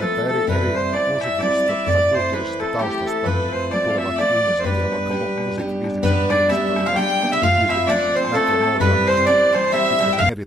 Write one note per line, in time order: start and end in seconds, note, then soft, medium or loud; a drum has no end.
0.00 0.47 F3 medium
0.00 0.47 A3 medium
0.00 0.47 C4 medium
0.00 0.48 F4 medium
0.00 0.27 A4 medium
0.00 0.26 A4 medium
0.28 0.49 A4 medium
0.28 0.46 A4 medium
0.47 0.93 C3 medium
0.47 0.92 E3 medium
0.47 0.92 G3 medium
0.47 0.94 C4 medium
0.47 0.95 E4 medium
0.47 0.73 B4 medium
0.47 0.75 B4 medium
0.47 bodhran medium
0.74 0.95 C5 medium
0.74 bodhran soft
0.93 1.39 E3 medium
0.93 1.40 G3 medium
0.93 1.41 C4 medium
0.93 1.41 E4 medium
0.93 1.22 D5 medium
0.93 1.19 D5 medium
0.93 bodhran medium
1.20 1.41 E5 medium
1.20 bodhran medium
1.31 bodhran soft
1.39 1.65 E3 medium
1.39 1.66 G3 medium
1.39 1.67 C4 medium
1.39 1.67 E4 medium
1.39 1.85 D5 medium
1.39 1.68 D5 medium
1.39 bodhran medium
1.66 1.85 E3 medium
1.66 1.86 G3 medium
1.66 1.86 C4 medium
1.66 1.86 E4 medium
1.66 1.88 E5 medium
1.86 2.33 C3 medium
1.86 2.30 E3 medium
1.86 2.32 A3 medium
1.86 2.33 C4 medium
1.86 2.33 E4 medium
1.86 2.14 D5 medium
1.86 2.15 D5 medium
1.86 bodhran medium
2.13 2.34 C5 medium
2.13 bodhran soft
2.32 2.77 E3 medium
2.32 2.78 A3 medium
2.32 2.79 C4 medium
2.32 2.80 E4 medium
2.32 2.62 B4 medium
2.32 2.61 B4 medium
2.32 bodhran medium
2.60 2.80 A4 medium
2.60 bodhran medium
2.79 3.25 E3 medium
2.79 3.25 A3 medium
2.79 3.25 C4 medium
2.79 3.26 E4 medium
2.79 3.07 G4 medium
2.79 bodhran medium
3.05 3.26 A4 medium
3.24 3.70 F3 medium
3.24 3.72 A3 medium
3.24 3.71 C4 medium
3.24 3.72 F4 medium
3.24 3.73 B4 medium
3.24 3.53 B4 medium
3.24 bodhran medium
3.52 3.73 C5 medium
3.52 bodhran soft
3.71 4.17 F3 medium
3.71 4.18 A3 medium
3.71 4.17 C4 medium
3.71 4.19 F4 medium
3.71 3.92 D5 medium
3.71 3.97 D5 medium
3.71 bodhran medium
3.90 3.98 F5 medium
3.97 4.18 E5 medium
3.97 4.19 E5 medium
3.97 bodhran medium
4.08 bodhran soft
4.17 4.44 F3 medium
4.17 4.46 A3 medium
4.17 4.45 C4 medium
4.17 4.46 F4 medium
4.17 4.65 D5 loud
4.17 4.60 D5 medium
4.17 bodhran medium
4.45 4.64 F3 medium
4.45 4.65 A3 medium
4.45 4.65 C4 medium
4.45 4.66 F4 medium
4.58 4.65 C5 medium
4.63 5.11 G3 medium
4.63 5.12 B3 medium
4.63 5.12 D4 medium
4.63 5.13 G4 medium
4.63 5.57 B4 medium
4.63 5.54 B4 medium
4.63 bodhran medium
4.92 bodhran soft
5.11 5.56 G3 medium
5.11 5.57 B3 medium
5.11 5.58 D4 medium
5.11 5.58 G4 medium
5.11 bodhran medium
5.38 bodhran medium
5.48 bodhran soft
5.57 6.02 G3 medium
5.57 6.03 B3 medium
5.57 6.03 D4 medium
5.57 6.04 G4 medium
5.57 bodhran soft
5.84 bodhran soft
6.03 6.48 G3 medium
6.03 6.28 B3 medium
6.03 6.49 B3 medium
6.03 6.50 D4 medium
6.03 6.50 G4 medium
6.03 6.31 B4 medium
6.03 bodhran medium
6.29 6.49 D4 medium
6.29 6.50 D5 medium
6.29 6.49 D5 medium
6.29 bodhran medium
6.49 6.76 G3 medium
6.49 6.77 B3 medium
6.49 6.77 D4 medium
6.49 6.84 E4 medium
6.49 6.77 G4 medium
6.49 6.87 E5 medium
6.49 bodhran medium
6.76 6.95 G3 medium
6.76 6.95 B3 medium
6.76 6.96 D4 medium
6.76 6.97 G4 medium
6.76 bodhran medium
6.86 6.95 F4 medium
6.86 6.94 F5 medium
6.86 6.96 F5 medium
6.86 bodhran medium
6.95 7.21 G3 medium
6.95 7.22 B3 medium
6.95 7.22 D4 medium
6.95 7.30 G4 medium
6.95 7.23 G4 medium
6.95 7.33 G5 loud
6.95 7.34 G5 loud
6.95 bodhran medium
7.22 7.41 G3 medium
7.22 7.42 B3 medium
7.22 7.42 D4 medium
7.22 7.42 G4 medium
7.22 bodhran medium
7.32 7.43 E4 medium
7.32 7.42 E5 medium
7.32 7.43 E5 medium
7.42 7.86 F3 medium
7.42 7.88 A3 medium
7.42 7.88 C4 medium
7.42 7.88 F4 medium
7.42 7.68 F4 medium
7.42 7.69 F5 medium
7.42 7.70 F5 loud
7.42 bodhran medium
7.68 7.88 E4 medium
7.68 7.89 E5 loud
7.68 bodhran medium
7.87 8.32 F3 medium
7.87 8.34 A3 medium
7.87 8.34 C4 medium
7.87 8.16 D4 loud
7.87 8.34 F4 medium
7.87 8.17 D5 medium
7.87 8.16 D5 medium
7.87 bodhran medium
8.15 8.35 C4 medium
8.15 8.35 C5 medium
8.15 8.36 C5 medium
8.25 bodhran medium
8.33 8.79 F3 medium
8.33 8.80 A3 medium
8.33 8.78 A3 medium
8.33 8.80 C4 medium
8.33 8.81 F4 medium
8.33 8.77 A4 loud
8.33 8.82 A4 medium
8.33 bodhran medium
8.61 bodhran medium
8.80 9.25 E3 medium
8.80 9.25 G3 medium
8.80 9.07 B3 medium
8.80 9.27 C4 medium
8.80 9.27 G4 medium
8.80 9.08 B4 loud
8.80 9.07 B4 medium
8.80 bodhran loud
9.07 9.11 C4 medium
9.07 9.25 C5 loud
9.07 9.27 C5 medium
9.07 bodhran medium
9.12 9.16 C4 medium
9.17 9.27 C4 medium
9.26 9.52 E3 medium
9.26 9.53 G3 medium
9.26 9.53 C4 medium
9.26 9.54 D4 loud
9.26 9.54 G4 medium
9.26 9.54 D5 medium
9.26 bodhran medium
9.53 9.71 E3 medium
9.53 9.71 G3 medium
9.53 9.71 C4 medium
9.53 9.72 C4 medium
9.53 9.72 G4 medium
9.53 9.74 C5 loud
9.53 9.72 C5 medium
9.53 bodhran medium
9.64 bodhran medium
9.72 9.97 E3 medium
9.72 9.98 G3 medium
9.72 9.99 C4 medium
9.72 9.97 E4 medium
9.72 10.00 G4 medium
9.72 10.14 E5 loud
9.72 10.20 E5 loud
9.72 bodhran medium
9.99 10.18 E3 medium
9.99 10.18 G3 medium
9.99 10.17 C4 medium
9.99 10.17 E4 medium
9.99 10.19 G4 medium
9.99 bodhran medium
10.13 10.20 G5 medium
10.18 10.29 F3 medium
10.18 10.29 A3 medium
10.18 10.29 C4 loud
10.18 10.29 F4 medium
10.18 10.29 F5 loud
10.18 bodhran medium